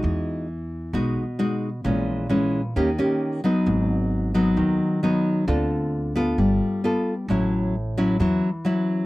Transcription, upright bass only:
\new Staff \with { instrumentName = "Upright bass" } { \clef bass \time 4/4 \key e \major \tempo 4 = 132 e,2 b,,8 r4. | ais,,2 dis,8 r4. | gis,,2 dis,8 r4. | d,2 g,,8 r4. |
a,,2 e,8 r4. | }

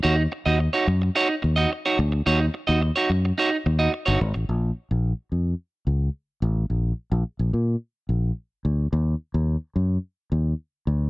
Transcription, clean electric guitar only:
\new Staff \with { instrumentName = "Clean electric guitar" } { \time 4/4 \key ees \dorian \tempo 4 = 108 <ees' ges' des''>16 r8 <ees' ges' ees''>16 r16 <ees' ges' des''>16 r8 <ees' ges' des''>16 r8 <ees' ges' ees''>16 r16 <ees' ges' des''>16 r8 | <ees' ges' des''>16 r8 <ees' ges' ees''>16 r16 <ees' ges' des''>16 r8 <ees' ges' des''>16 r8 <ees' ges' ees''>16 r16 <ees' ges' des''>16 r8 | r1 | r1 |
r1 | }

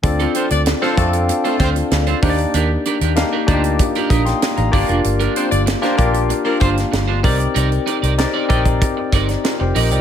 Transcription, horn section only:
\new Staff \with { instrumentName = "Horn section" } { \time 4/4 \key c \dorian \tempo 4 = 96 r8 <c' c''>16 <d' d''>16 r16 <c' c''>16 <a a'>16 r8 <a a'>16 <c' c''>16 r4 r16 | r1 | r8 <c' c''>16 <d' d''>16 r16 <c' c''>16 <bes bes'>16 r8 <bes bes'>16 <c' c''>16 r4 r16 | r1 | }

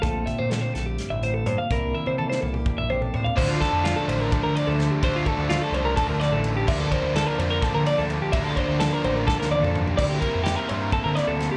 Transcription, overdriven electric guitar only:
\new Staff \with { instrumentName = "Overdriven electric guitar" } { \clef bass \time 7/8 \key d \minor \tempo 4 = 127 r2. r8 | r2. r8 | <d f a d'>2.~ <d f a d'>8 | <d f a d'>2.~ <d f a d'>8 |
<d f bes d'>2.~ <d f bes d'>8 | <d f bes d'>2.~ <d f bes d'>8 | <c g bes e'>2.~ <c g bes e'>8 | }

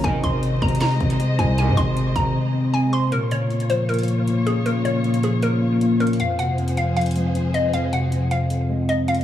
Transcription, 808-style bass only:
\new Staff \with { instrumentName = "808-style bass" } { \clef bass \time 4/4 \key bes \minor \tempo 4 = 156 aes,,8 aes,,4 aes,,8 r8 aes,,8 r8 c,8~ | c,16 aes,16 aes,,4 aes,,8 r2 | r1 | r1 |
r1 | r1 | }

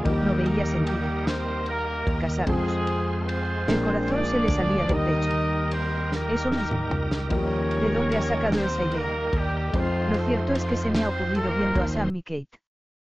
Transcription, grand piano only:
<<
  \new Staff \with { instrumentName = "Grand piano" } { \time 6/8 \key ees \mixolydian \tempo 4. = 50 <f g bes ees' bes'>2. | <aes c' f' c''>4. <aes c' d' bes'>4. | <g bes ees' bes'>2. | <f g bes ees' bes'>2. |
<aes c' ees' f' c''>2. | }
  \new Staff \with { instrumentName = "Grand piano" } { \clef bass \time 6/8 \key ees \mixolydian ees4. r4. | r4. bes,4. | ees4. r4. | ees4. r4. |
r2. | }
>>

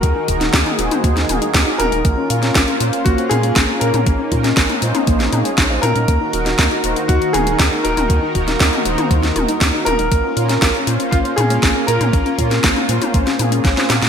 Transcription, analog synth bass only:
\new Staff \with { instrumentName = "Analog synth bass" } { \clef bass \time 4/4 \key bes \minor \tempo 4 = 119 ees,16 r16 ees,,8 ees,16 r16 ees,,16 r16 ees,8 ees,,16 r16 ees,16 r16 ees,,16 ees,,16 | bes,,16 r16 bes,8 bes,,16 r16 bes,16 r16 bes,,16 r16 bes,8 bes,,16 r16 bes,16 bes,16 | bes,,16 r16 bes,8 bes,,16 r16 bes,16 r16 bes,,8 bes,16 r16 bes,,8 bes,16 bes,16 | ees,16 r16 ees,,8 ees,16 r16 ees,,16 r16 ees,16 r16 ees,,8 ees,16 r16 ees,,16 ees,,16 |
ees,16 r16 ees,,8 ees,16 r16 ees,,16 r16 ees,8 ees,,16 r16 ees,16 r16 ees,,16 ees,,16 | bes,,16 r16 bes,8 bes,,16 r16 bes,16 r16 bes,,16 r16 bes,8 bes,,16 r16 bes,16 bes,16 | bes,,16 r16 bes,8 bes,,16 r16 bes,16 r16 bes,,16 r16 bes,8 bes,,16 r16 bes,16 bes,16 | }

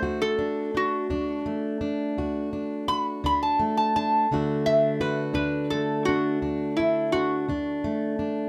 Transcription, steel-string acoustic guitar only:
\new Staff \with { instrumentName = "Steel-string acoustic guitar" } { \time 12/8 \key d \major \tempo 4. = 56 << { fis'8 d'8 d'8 d'8 a8 d'8 fis'8 d'8 fis'8 d'8 a8 d'8 | <d a d' fis'>8 d'8 fis'8 d'8 a8 d'8 d'8 d'8 d'8 d'8 a8 d'8 | } \\ { d,4 r8 d,4 r8 d,4 r8 d,4 r8 | d,4 r8 d,4 r8 d,4 r8 d,4 r8 | } >> }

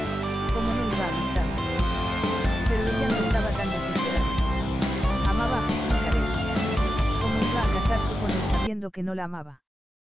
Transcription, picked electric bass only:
\new Staff \with { instrumentName = "Picked electric bass" } { \clef bass \time 4/4 \key f \major \tempo 4 = 139 g,,4 bes,,4 c,4 c,8 e,8 | f,4. f,8 f,16 r16 a,4 c,8 | r4. c,16 r16 c,4. c,8 | d,4. d,8 d,16 r16 f,4 d,16 r16 |
g,,4. g,,16 r16 g,,4. e,,8 | }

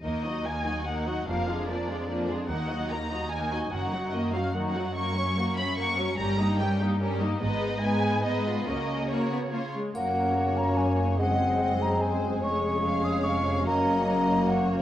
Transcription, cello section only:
\new Staff \with { instrumentName = "Cello section" } { \clef bass \time 3/4 \key ees \minor \tempo 4 = 146 ees,2. | f,2. | ees,2. | ges,2.~ |
\key fis \major ges,2. | g,2. | gis,2. | cis2~ cis8 r8 |
fis,2.~ | fis,2. | eis,2. | fis,2. | }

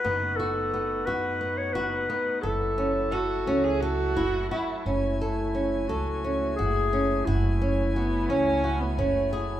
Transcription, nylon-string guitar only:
\new Staff \with { instrumentName = "Nylon-string guitar" } { \time 7/8 \key fis \dorian \tempo 4 = 88 b8 fis'8 b8 fis'8 b8 fis'8 b8 | a'8 cis'8 a'8 cis'8 a'8 e'8 fis'8 | cis'8 a'8 cis'8 a'8 cis'8 fis'8 cis'8 | fis'8 cis'8 fis'8 cis'8 fis'8 cis'8 gis'8 | }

